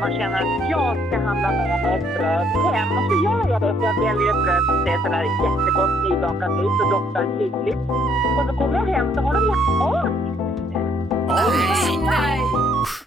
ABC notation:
X:1
M:4/4
L:1/8
Q:1/4=168
K:C
V:1 name="Flute"
f2 _b g _a c f a | g f e d e a c' _b | b d' z3 b c' _e' | e'3 b a b c' e'- |
e'2 z2 d' c'2 z | [K:Am] z4 c' b2 z | z4 e' _d'2 z | z6 z e' |
_e' d' c' b a c' e' ^c' |]
V:2 name="Grand piano"
[CDF_A] z [CDFA] z [CDFA] z [CDFA] z | [B,DEA] z [B,DEA] z [B,DEA] z [B,DEA] z | [B,DFA] z [B,DFA] z [B,DFA] z [B,DFA] z | [B,DEG] z [B,DEG] z [B,DEG] z [B,DEG] z |
[B,DEG] z [B,DEG] z [B,DEG] z [B,DEG] z | [K:Am] [B,CEG] z [B,CEG] z [B,CEG] z [B,CEA] z | [_B,_DEG] z [B,DEG] z [B,DE_B] z [B,DEG] z | [A,CEG] z [A,CEA] z [A,CEG] z [A,CEG] z |
[A,C_EG] z [A,CEG] z [A,CEG] z [A,CEG] z |]
V:3 name="Upright bass" clef=bass
_B,,,3 F,,3 C,,2- | C,,3 G,,3 G,,2- | G,,3 G,,3 C,,2- | C,,3 G,,3 C,,2- |
C,,3 G,,3 A,,2- | [K:Am] A,,3 C,,3 C,,2- | C,,3 C,,3 F,,2- | F,,3 F,,3 F,,2- |
F,,3 C,,3 _B,,,2 |]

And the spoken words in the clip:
Man känner att jag ska handla med mig ett bröd hem och så gör jag det för jag väljer ett bröd som ser sådär jättegott nybakat ut och doftar ljuvligt. Och så kommer jag hem så har de lagt anis i det. Anis. Nej!